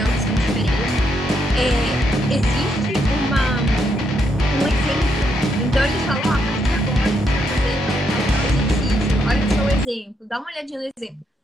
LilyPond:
<<
  \new Staff \with { instrumentName = "Distorted electric guitar" } { \clef bass \time 4/4 \key cis \phrygian \tempo 4 = 146 <e, b,>16 <cis, gis,>16 <cis, gis,>16 <cis, gis,>16 <cis, gis,>8 <fis, cis>16 <cis, gis,>16 <e, b,>16 <fis, cis fis>8. <g, d g>8 <cis, gis, cis>8 | <cis, gis, cis>8 <e, b,>16 <cis, gis,>16 <cis, gis,>16 <cis, gis,>8 <e, b, e>8. <cis, gis,>16 r16 <cis, gis,>16 <a, e a>8 <cis, gis,>16 | <e, b,>16 <cis, gis,>16 <cis, gis,>16 <cis, gis,>16 <cis, gis,>8 <cis, gis,>16 <cis, gis,>16 <cis, gis,>8 <g, d g>8 <cis, gis,>16 <fis, cis>16 <cis, gis, cis>8 | <cis, gis, cis>8 <e, b,>16 <cis, gis,>16 <cis, gis,>16 <cis, gis,>8 <e, b, e>8. <cis, gis,>16 r16 <cis, gis,>16 <a, e a>8 <cis, gis,>16 |
<e, b,>16 <cis, gis,>16 <cis, gis,>16 <cis, gis,>16 <cis, gis,>8 <fis, cis>16 <cis, gis,>16 <e, b,>16 <fis, cis fis>8. <g, d g>8 <cis, gis, cis>8 | <cis, gis, cis>8 <cis, gis,>16 <cis, gis,>16 <cis, gis,>8 <cis, gis,>16 <cis, gis,>16 <cis, gis,>16 <cis, gis,>16 <cis, gis,>16 <cis, gis,>16 <cis, gis,>8 <cis, gis,>16 r16 | }
  \new Staff \with { instrumentName = "Distorted electric guitar" } { \clef bass \time 4/4 \key cis \phrygian <e, b,>16 <cis, gis,>16 <cis, gis,>16 <cis, gis,>16 <cis, gis,>8 <fis, cis>16 <cis, gis,>16 <e, b,>16 <fis, cis fis>8. <g, d g>8 <cis, gis, cis>8 | <cis, gis, cis>8 <e, b,>16 <cis, gis,>16 <cis, gis,>16 <cis, gis,>8 <e, b, e>8. <cis, gis,>16 r16 <cis, gis,>16 <a, e a>8 <cis, gis,>16 | <e, b,>16 <cis, gis,>16 <cis, gis,>16 <cis, gis,>16 <cis, gis,>8 <cis, gis,>16 <cis, gis,>16 <cis, gis,>8 <g, d g>8 <cis, gis,>16 <fis, cis>16 <cis, gis, cis>8 | <cis, gis, cis>8 <e, b,>16 <cis, gis,>16 <cis, gis,>16 <cis, gis,>8 <e, b, e>8. <cis, gis,>16 r16 <cis, gis,>16 <a, e a>8 <cis, gis,>16 |
<e, b,>16 <cis, gis,>16 <cis, gis,>16 <cis, gis,>16 <cis, gis,>8 <fis, cis>16 <cis, gis,>16 <e, b,>16 <fis, cis fis>8. <g, d g>8 <cis, gis, cis>8 | <cis, gis, cis>8 <cis, gis,>16 <cis, gis,>16 <cis, gis,>8 <cis, gis,>16 <cis, gis,>16 <cis, gis,>16 <cis, gis,>16 <cis, gis,>16 <cis, gis,>16 <cis, gis,>8 <cis, gis,>16 gis,16 | }
  \new Staff \with { instrumentName = "Picked electric bass" } { \clef bass \time 4/4 \key cis \phrygian e,,16 cis,,16 cis,,16 cis,,16 cis,,8 fis,,16 cis,,16 e,,16 fis,,8. g,,8 cis,,8 | cis,,8 e,,16 cis,,16 cis,,16 cis,,8 e,,8. cis,,16 r16 cis,,16 a,,8 cis,,16 | e,,16 cis,,16 cis,,16 cis,,16 cis,,8 cis,,16 cis,,16 cis,,8 g,,8 cis,,16 fis,,16 cis,,8 | cis,,8 e,,16 cis,,16 cis,,16 cis,,8 e,,8. cis,,16 r16 cis,,16 a,,8 cis,,16 |
e,,16 cis,,16 cis,,16 cis,,16 cis,,8 fis,,16 cis,,16 e,,16 fis,,8. g,,8 cis,,8 | cis,,8 cis,8 cis,,8 cis,,8 fis,,8 cis,,8 cis,,8 e,,8 | }
  \new DrumStaff \with { instrumentName = "Drums" } \drummode { \time 4/4 <hho bd>8. bd16 <hho sn>8 bd8 hho16 bd8. <hho sn>8 bd8 | <hho bd>8. bd16 <hho sn>8. bd16 hho4 <hho sn>16 bd8. | <hho bd>8. bd16 <hho sn>4 <hho bd>8 bd8 <hho sn>16 bd8. | <hho bd>8 bd8 <hho sn>8. bd16 hho4 <hho sn>16 bd8. |
<hho bd>8. bd16 <hho sn>8 bd8 hho16 bd8. sn8 sn16 sn16 | <cymc bd>8 <bd cymr>8 <bd cymr sn>8 <bd cymr>8 <bd cymr>8 <bd cymr>8 <bd cymr sn>8 <bd cymr>8 | }
>>